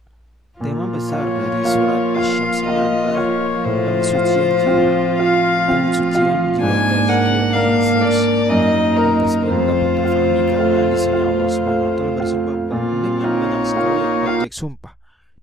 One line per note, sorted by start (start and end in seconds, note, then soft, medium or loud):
0.59 1.11 A#2 soft
0.59 3.60 F3 soft
0.59 3.61 F4 soft
1.12 1.60 F4 soft
1.12 2.16 C#5 medium
1.12 1.60 F5 soft
1.64 2.12 A#3 soft
1.64 2.12 F4 soft
1.64 2.12 F5 soft
2.15 2.63 F4 soft
2.15 2.65 F5 medium
2.15 2.63 F5 soft
2.65 3.12 A#3 soft
2.65 3.12 F4 soft
2.65 3.17 D#5 soft
2.65 3.12 F5 soft
3.15 3.61 F4 soft
3.15 3.66 C#5 medium
3.15 3.61 F5 soft
3.63 4.12 A2 soft
3.63 6.57 F3 soft
3.63 6.57 F4 soft
3.63 5.18 C5 medium
4.14 4.62 F4 soft
4.14 4.62 F5 soft
4.66 5.14 C4 soft
4.66 5.15 F4 soft
4.66 5.15 F5 soft
5.19 5.64 F4 soft
5.19 6.13 F5 medium
5.19 5.64 F5 soft
5.68 6.11 C4 soft
5.68 6.11 F4 soft
5.68 6.11 F5 soft
6.14 6.57 F4 soft
6.14 6.58 F5 soft
6.61 7.07 G#2 medium
6.61 7.51 A#3 medium
6.61 7.52 D4 medium
6.61 7.10 G#5 medium
7.09 7.50 A#4 soft
7.09 7.50 D5 soft
7.09 7.55 F#5 medium
7.53 8.46 A#3 medium
7.53 7.97 A#3 soft
7.53 8.50 D4 medium
7.53 7.97 A#4 soft
7.53 7.97 D5 soft
7.53 8.03 F5 medium
8.01 8.45 A#4 soft
8.01 8.50 D5 medium
8.01 8.45 D5 soft
8.48 8.96 F#2 soft
8.48 9.50 A#3 soft
8.48 9.50 D#4 medium
8.48 8.98 D#5 medium
8.97 9.48 A#4 medium
8.97 9.45 A#4 soft
8.97 9.45 D#5 soft
9.48 10.02 F2 soft
9.48 12.50 A3 soft
9.48 12.50 F4 soft
9.48 12.14 C5 medium
10.04 10.54 F4 soft
10.04 10.54 F5 soft
10.58 11.08 A3 soft
10.58 11.08 F4 soft
10.58 11.08 F5 soft
11.13 11.62 F4 soft
11.13 11.62 F5 soft
11.66 12.15 A3 soft
11.66 12.15 F4 soft
11.66 12.15 F5 soft
12.20 12.68 F4 soft
12.20 12.68 F5 soft
12.71 13.22 A#2 soft
12.71 13.75 C4 soft
12.71 13.25 F4 soft
13.23 14.44 D#4 soft
13.23 13.71 F4 soft
13.23 14.27 C#5 medium
13.23 13.71 F5 soft
13.73 14.44 A#3 soft
13.73 14.22 A#3 soft
13.73 14.22 F4 soft
13.73 14.22 F5 soft
14.26 14.44 F4 soft
14.26 14.44 F5 medium
14.26 14.44 F5 soft